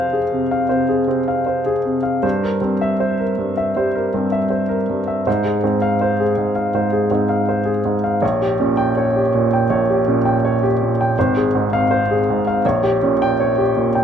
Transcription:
0.00 0.66 F2 medium
0.00 0.32 C3 soft
0.00 0.17 C4 soft
0.00 0.13 G#4 soft
0.00 0.69 C5 medium
0.00 0.51 F5 medium
0.13 0.43 G#4 soft
0.32 0.62 C3 soft
0.51 0.81 F5 soft
0.69 1.06 C3 soft
0.69 1.00 C5 soft
0.89 1.19 G#4 soft
1.08 1.38 C3 soft
1.08 1.70 C4 soft
1.28 1.58 F5 soft
1.46 1.77 C5 soft
1.66 1.97 G#4 soft
1.85 2.16 C3 soft
2.03 2.23 F5 soft
2.23 2.60 G2 medium
2.23 2.54 C5 soft
2.43 2.73 A#4 soft
2.61 2.92 G2 soft
2.61 3.23 C4 soft
2.81 3.12 E5 medium
3.00 3.31 C5 medium
3.19 3.49 A#4 soft
3.38 3.68 G2 soft
3.57 3.87 E5 soft
3.77 4.37 G3 soft
3.77 4.06 C5 soft
3.95 4.25 A#4 soft
4.14 4.44 G2 soft
4.14 4.74 C4 soft
4.32 4.62 E5 soft
4.50 4.81 C5 soft
4.69 5.00 A#4 soft
4.90 5.19 G2 soft
5.08 5.26 E5 soft
5.27 5.62 G#2 medium
5.27 5.56 C5 soft
5.44 5.74 G#4 soft
5.64 5.93 G#2 soft
5.64 6.23 C4 soft
5.82 6.12 F5 medium
6.01 6.30 C5 soft
6.20 6.49 G#4 soft
6.38 6.67 G#2 soft
6.56 6.85 F5 soft
6.74 7.10 G#2 soft
6.74 7.04 C5 soft
6.92 7.22 G#4 soft
7.11 7.41 G#2 soft
7.11 7.71 C4 soft
7.29 7.59 F5 soft
7.49 7.78 C5 soft
7.65 7.96 G#4 soft
7.85 8.15 G#2 soft
8.04 8.22 F5 soft
8.22 9.66 A#1 medium
8.22 8.52 C#5 soft
8.41 8.71 G4 soft
8.60 8.89 A#2 soft
8.60 9.19 C#4 soft
8.77 9.07 G5 medium
8.97 9.26 C#5 medium
9.16 9.45 G4 soft
9.35 9.63 A#2 soft
9.53 9.81 G5 soft
9.70 11.11 A#1 soft
9.70 9.99 C#5 medium
9.90 10.18 G4 soft
10.08 10.36 A#2 soft
10.08 10.65 C#4 soft
10.25 10.54 G5 soft
10.45 10.73 C#5 medium
10.63 10.91 G4 soft
10.82 11.10 A#2 soft
11.01 11.17 G5 medium
11.19 12.62 G#1 medium
11.19 11.46 C5 medium
11.37 11.65 G#4 soft
11.55 11.83 G#2 soft
11.55 12.13 C4 soft
11.73 12.02 F5 medium
11.91 12.20 C5 medium
12.11 12.39 G#4 soft
12.30 12.58 G#2 soft
12.47 12.65 F5 soft
12.65 14.03 A#1 medium
12.65 12.95 C#5 medium
12.83 13.13 G4 medium
13.03 13.32 A#2 soft
13.03 13.61 C#4 soft
13.22 13.51 G5 medium
13.40 13.69 C#5 medium
13.58 13.87 G4 medium
13.77 14.03 A#2 soft
13.95 14.03 G5 soft

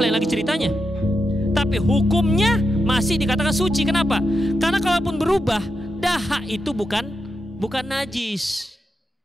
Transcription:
0.00 0.66 E3 soft
0.00 0.65 B3 soft
0.00 0.65 D#4 soft
0.00 0.65 G#4 soft
0.00 0.58 E5 soft
0.00 0.61 F#5 medium
0.00 0.59 B5 soft
0.00 0.61 D#6 soft
0.00 0.62 G#6 soft
0.60 3.64 C#1 soft
0.60 3.63 C#5 soft
1.02 4.04 G#1 soft
1.42 4.45 C#2 soft
1.85 4.88 G#2 soft
2.29 5.32 C#3 soft
2.75 5.78 E3 soft
3.22 6.25 G#3 soft
3.70 6.73 C#4 soft
4.20 7.23 E4 soft
4.72 7.59 G#4 soft

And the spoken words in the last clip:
lain lagi ceritanya. Tapi hukumnya masih dikatakan suci. Kenapa? Karena kalaupun berubah, dahak itu bukan bukan najis.